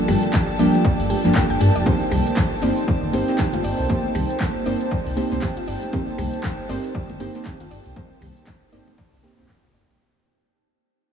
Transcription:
Already playing: F3 G3 A#3 D4 F4 G4 A4 D5 G5 A5
0.08 G1 G3, closed hi-hat, open hi-hat, low conga
0.23 closed hi-hat, shaker
0.33 kick, snare, clap, closed hi-hat, muted conga, shaker
0.49 shaker
0.59 D1 F3 G3 A#3 D4 G4 D5, closed hi-hat, open hi-hat
0.74 closed hi-hat, muted conga, shaker
0.85 D5, kick, closed hi-hat, shaker
0.99 G1, open hi-hat, shaker
1.10 G4, closed hi-hat, open hi-hat, high conga
1.24 G1 F3 G3 A#3 D4 G4, snare, closed hi-hat, muted conga, shaker
1.35 G5, kick, snare, clap, closed hi-hat, shaker
1.50 G1 G5, shaker
1.60 G2 G4, closed hi-hat, open hi-hat, muted conga
1.76 F1 D5, closed hi-hat, shaker
1.85 A#3 C4 D#4 G4 C5 G5, kick, closed hi-hat, shaker
2.01 closed hi-hat, shaker
2.12 C2 G3, closed hi-hat, open hi-hat, low conga
2.26 closed hi-hat, muted conga, shaker
2.37 kick, snare, clap, closed hi-hat, shaker
2.53 shaker
2.62 G1 A#3 C4 D#4 G4 C5 D5, closed hi-hat, open hi-hat, muted conga
2.78 closed hi-hat, shaker
2.88 D5, kick, closed hi-hat, shaker
2.98 C5
3.03 low conga, shaker
3.13 G1 A#3 C4 D#4 G4 C5, closed hi-hat, open hi-hat, muted conga
3.28 A#3 C4 D#4 G4 C5, snare, closed hi-hat, shaker
3.38 G4, kick, snare, clap, closed hi-hat, shaker
3.53 F4, snare, muted conga, low conga, shaker
3.64 G1 D5, closed hi-hat, open hi-hat
3.79 C2, open hi-hat, shaker
3.89 A#3 C4 D#4 G4 C5, kick, closed hi-hat, shaker
4.04 muted conga, shaker
4.15 C2 G3, closed hi-hat, open hi-hat, low conga
4.30 closed hi-hat, shaker
4.40 kick, snare, clap, closed hi-hat, muted conga, shaker
4.56 shaker
4.65 G1 A#3 C4 D#4 G4 C5 D5, closed hi-hat, open hi-hat
4.81 closed hi-hat, shaker
4.91 D5, kick, closed hi-hat, muted conga, shaker
5.06 C2, open hi-hat, shaker
5.16 A#3 C4 D#4 G4 C5, closed hi-hat, open hi-hat, high conga
5.31 C2 A#3 C4 D#4 G4 C5, snare, closed hi-hat, muted conga, shaker
5.42 G4, kick, snare, clap, closed hi-hat, shaker
5.57 F4, shaker
5.68 G1 D5, closed hi-hat, open hi-hat
5.82 closed hi-hat, muted conga, shaker
5.92 A#3 C4 D#4 G4 C5, kick, closed hi-hat, shaker
6.08 closed hi-hat, shaker
6.18 C2 G3, closed hi-hat, open hi-hat, muted conga, low conga
6.33 closed hi-hat, shaker
6.44 kick, snare, clap, closed hi-hat, shaker
6.59 shaker
6.69 G1 A#3 C4 D#4 G4 C5 D5, closed hi-hat, open hi-hat, muted conga
6.84 closed hi-hat, shaker
6.95 D5, kick, closed hi-hat, shaker
7.10 muted conga, low conga, shaker
7.20 G1 A#3 C4 D#4 G4 C5, closed hi-hat, open hi-hat
7.34 A#3 C4 D#4 G4 C5, snare, closed hi-hat, shaker
7.45 G4, kick, snare, clap, closed hi-hat, shaker
7.60 F4, snare, muted conga, low conga, shaker
7.71 G1 D5, closed hi-hat, open hi-hat
7.86 C2, open hi-hat, shaker
7.95 A#3 C4 D#4 G4 C5, kick, closed hi-hat, muted conga, shaker
8.12 shaker
8.21 C2 G3, closed hi-hat, open hi-hat, low conga
8.37 closed hi-hat, shaker
8.47 kick, snare, clap, closed hi-hat, muted conga, shaker
8.63 shaker
8.72 G1 A#3 C4 D#4 G4 C5 D5, closed hi-hat, open hi-hat
8.87 closed hi-hat, muted conga, shaker
8.98 D5, kick, snare, closed hi-hat, shaker
9.13 C2, open hi-hat, shaker
9.23 A#3 C4 D#4 G4 C5, closed hi-hat, open hi-hat, high conga
9.38 C2 A#3 C4 D#4 G4 C5, closed hi-hat, muted conga, shaker
9.49 G4, kick, clap, closed hi-hat, shaker
9.64 C2 F4, snare, shaker
9.74 G1 D5, closed hi-hat, open hi-hat, muted conga
9.89 A#1, closed hi-hat, shaker

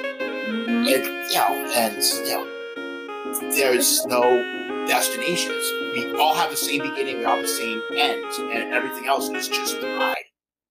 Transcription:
0.04 C#5
0.20 C4 D#4 G#4 C5
0.28 A#4
0.33 C5
0.51 A#4
0.67 C#4 F4 A#4
0.84 C#4 F4 C#5
1.48 C#4 F4 G#4
1.63 D#4
1.80 F4
1.96 C#4 F4 G#4
2.12 C#4 F4 A#4 C#5
2.37 C5
2.44 A#4
2.76 C#4 F4 A#4
3.08 G#4
3.25 C4 D#4 G#4
3.40 C4 D#4 F4 G#4
3.57 D#4
4.04 C4 D#4 G#4
4.22 F#4
4.53 C4 D#4 F4
4.68 C4 D#4 G#4
5.01 C5
5.18 C5
5.32 C4 D#4 G#4
5.49 A#4
5.81 C#4 F4 A#4
5.97 C#4 F4 A#4
6.14 G#4
6.30 A#4
6.62 C#4 F4 A#4
6.79 D#4
6.96 F4
7.09 C#4 F4 A#4
7.25 C#4 F4 A#4 C#5
7.43 A#4
7.89 C#4 F4 A#4
8.24 G#4
8.38 C4 D#4 G#4
8.54 C4 D#4 F4 G#4
8.72 D#4
9.17 C4 D#4 G#4
9.34 F#4
9.51 G#4
9.66 C4 D#4 G#4 A#4
9.81 C4 D#4 G#4 C5
10.00 C5

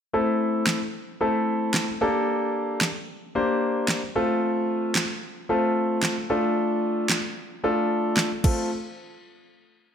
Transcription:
0.13 A3 C4 E4 A4
0.67 snare, clap
1.21 A3 C4 E4 A4
1.74 snare, clap
2.01 A#3 D4 G4 A4
2.81 snare, clap
3.35 A#3 D4 G4 C5
3.88 snare, clap
4.15 A3 C4 F4 A4
4.95 snare, clap
5.49 A3 C4 F4 A4
6.03 snare, clap
6.30 A3 D4 F4 A4
7.10 snare, clap
7.64 A3 D4 F4 A4
8.17 snare, clap
8.44 A3 C4 F4 A4, kick, crash

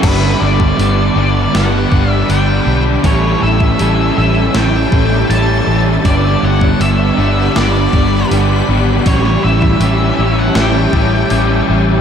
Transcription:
0.01 G1 G2 D3 G3 B3 D4 G4 B4 D5 B5, kick, open hi-hat, crash
0.39 G1 B3 D4 G4 D5
0.60 kick
0.76 G1 D3 G3 B3 D4 G4, open hi-hat
1.14 G1 B3 D4 G4
1.19 D5
1.52 G1 G2 D3 G3 B3 D4 G4 F#5, snare, open hi-hat
1.90 G1 B3 D4 G4, kick
2.12 E5
2.27 G1 D3 G3 B3 D4 G4 G5, open hi-hat
2.64 B1 B3 D4 G4
3.03 A1 A2 E3 G3 C#4 G4 A4 C#5 E5 A5, kick, open hi-hat
3.07 E4
3.40 A1 G3 C#4 A4 E5
3.60 kick
3.78 A1 E3 G3 C#4 A4, open hi-hat
3.83 E4
4.16 A1 G3 C#4 E4 A4 E5
4.55 A1 A2 E3 G3 C#4 E4 A4 G5, snare, open hi-hat
4.91 A1 G3 C#4 A4, kick
5.30 A1 E3 G3 C#4 E4 A4 A5, open hi-hat
5.66 A1 G3 C#4 A4
6.04 G1 G2 D3 G3 B3 D4 G4 D5 F#5 B5, kick, open hi-hat
6.43 G1 G3 B3 D4 G4 F#5
6.61 kick
6.79 G1 D3 G3 B3 D4 G4 E5, open hi-hat
7.16 G1 G3 B3 D4 G4
7.55 G1 G2 D3 G3 B3 D4 G4 D5, snare, open hi-hat
7.92 G1 G3 B3 D4 G4, kick
8.30 G1 D3 G3 B3 D4 G4, open hi-hat
8.68 G#1 G3 B3 D4 G4
9.05 A1 A2 E3 G3 C#4 E4 G4 C#5 E5 A5, kick, open hi-hat
9.25 snare
9.42 A1 G3 C#4 G4 E5
9.62 kick
9.80 A1 E3 G3 C#4 G4, open hi-hat
9.84 E4
10.18 A1 G3 C#4 E4 G4
10.39 F#5
10.54 A1 A2 E3 G3 C#4 G4 G5, snare, open hi-hat
10.60 E4
10.92 A1 G3 C#4 G4, kick
11.28 A1 E3 G3 C#4 G4, open hi-hat
11.34 E4
11.67 A1 G3 C#4 G4

